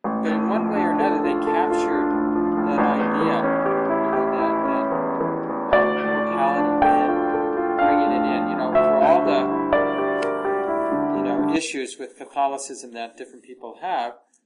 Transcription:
<<
  \new Staff \with { instrumentName = "Grand piano" } { \time 3/4 \key d \minor \tempo 4 = 63 r2. | r2. | d''4 g''4 f''4 | e''4 d''2 | }
  \new Staff \with { instrumentName = "Grand piano" } { \time 3/4 \key d \minor a,,16 a,16 f16 d'16 a'16 f'16 a'16 f'16 d'16 a,16 f16 a,16 | a,,16 e,16 e16 cis'16 g'16 e'16 g'16 e'16 cis'16 e,16 e16 e,16 | d,16 a,16 f16 d'16 a'16 f'16 a'16 f'16 d'16 a,16 f16 a,16 | d,16 d16 g16 e'16 bes'16 g'16 bes'16 g'16 e'16 d16 g16 d16 | }
>>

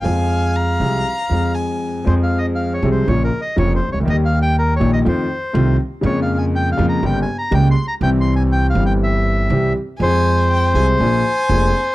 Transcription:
<<
  \new Staff \with { instrumentName = "Violin" } { \time 4/4 \key f \minor \tempo 4 = 121 aes''4 bes''2 aes''4 | r1 | r1 | r1 |
r1 | aes''4 g''8 aes''8 aes''2 | }
  \new Staff \with { instrumentName = "Bandoneon" } { \time 4/4 \key f \minor f''2. r4 | \tuplet 3/2 { c''8 f''8 ees''8 f''8 des''8 c''8 des''8 bes'8 ees''8 des''8 c''8 des''8 } | \tuplet 3/2 { ees''8 f''8 g''8 bes'8 des''8 ees''8 } c''4. r8 | \tuplet 3/2 { des''8 f''8 aes''8 g''8 f''8 bes''8 g''8 aes''8 bes''8 g''8 c'''8 bes''8 } |
\tuplet 3/2 { g''8 c'''8 aes''8 g''8 f''8 g''8 } e''4. r8 | c''1 | }
  \new Staff \with { instrumentName = "Grand piano" } { \clef bass \time 4/4 \key f \minor <f, f aes c' aes'>4. <c, c f aes c' aes'>8 r8 <f, f aes c' aes'>4. | <f, f aes c' aes'>4. <c, c f aes c' aes'>8 <bes,, bes, des f bes f'>8 r8 <f,, f, des f bes f'>8 r32 c,32 des,32 d,32 | <ees, ees g bes g'>4. <bes,, bes, ees g bes g'>8 <f, ees f a c' f'>8 r8 <c, c ees a c' f'>8 r8 | <f, des f aes bes f'>4. <f, des f aes bes f'>8 <g,, g, des g bes g'>8 r8 <des, des g bes g'>8 r8 |
<c, c e g c' g'>4. <g,, g, e g c' g'>4. <c, c e g c' g'>8 r8 | <f, f aes c' aes'>4. <c, c f aes c' aes'>8 <bes,, bes, f bes d' aes'>8 r8 <f,, f, f bes d' aes'>8 r8 | }
  \new Staff \with { instrumentName = "Upright bass" } { \clef bass \time 4/4 \key f \minor f,4~ f,16. r32 c,16. r8 r32 f,4~ f,16. r32 | f,4~ f,16. r32 c,16. r32 bes,,16. r8 r32 f,,16. r16 c,32 des,32 d,32 | ees,4~ ees,16. r32 bes,,16. r32 f,16. r8 r32 c,16. r8 r32 | f,4~ f,16. r32 f,16. r32 g,,16. r8 r32 des,16. r8 r32 |
c,4~ c,16. r32 g,,4~ g,,16. r32 c,16. r8 r32 | f,4~ f,16. r32 c,16. r32 bes,,16. r8 r32 f,,16. r8 r32 | }
>>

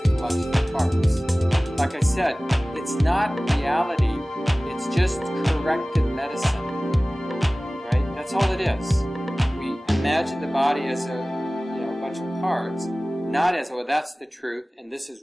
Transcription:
<<
  \new Staff \with { instrumentName = "String section" } { \time 4/4 \key f \major \tempo 4 = 122 << { <a' e'''>1 | <bes' d'' c'''>1~ | <bes' d'' c'''>1~ | <bes' d'' c'''>1~ |
<bes' d'' c'''>1 | <f e'' g'' a''>1~ | <f e'' g'' a''>1 | } \\ { g''1 | g''1~ | g''1 | f''1~ |
f''1 | r1 | r1 | } >> }
  \new Staff \with { instrumentName = "Vibraphone" } { \time 4/4 \key f \major c''4 a'4 c''4. r8 | r1 | r1 | r1 |
r1 | r1 | r1 | }
  \new Staff \with { instrumentName = "Analog polysynth" } { \time 4/4 \key f \major <f a c' e' g'>8 r16 <f a c' e' g'>4 <f a c' e' g'>8. <f a c' e' g'>8. <f a c' e' g'>8 r16 | <f bes c' d' g'>8 r16 <f bes c' d' g'>4 <f bes c' d' g'>8. <f bes c' d' g'>8. <f bes c' d' f'>8 r16 | <f bes c' d' g'>8 r16 <f bes c' d' g'>4 <f bes c' d' g'>8. <f bes c' d' g'>8. <f bes c' d' f'>8 r16 | <f bes c' d' g'>8 r16 <f bes c' d' g'>4 <f bes c' d' g'>8. <f bes c' d' g'>8. <f bes c' d' f'>8 r16 |
<f bes c' d' g'>8 r16 <f bes c' d' g'>4 <f bes c' d' g'>8. <f bes c' d' g'>8. <f bes c' d' f'>8 r16 | <f a c' e' g'>1~ | <f a c' e' g'>1 | }
  \new Staff \with { instrumentName = "Analog synth bass" } { \clef bass \time 4/4 \key f \major f,,16 r16 f,16 f,,16 f,,16 r16 f,16 f,16 f,,16 r16 f,16 f,16 f,,16 r16 f,16 r16 | r1 | r1 | r1 |
r1 | r1 | r1 | }
  \new DrumStaff \with { instrumentName = "Drums" } \drummode { \time 4/4 <hh bd>16 hh16 hho16 hh16 <hc hh bd>16 hh16 hho16 hh16 <hh bd>16 hh16 <hho ss>16 hh16 <hc hh bd>16 hh16 hho16 hh16 | bd4 <hc bd>8 ss8 bd8. ss16 <hc bd>4 | bd4 <hc bd>4 bd8 ss8 <hc bd>4 | bd4 <hc bd>8 ss8 bd8. ss16 <hc bd>4 |
bd4 <hc bd>8 bd8 bd8 ss16 ss16 <hc bd>4 | <sn tomfh>4 r4 r4 r4 | r4 r4 r4 r4 | }
>>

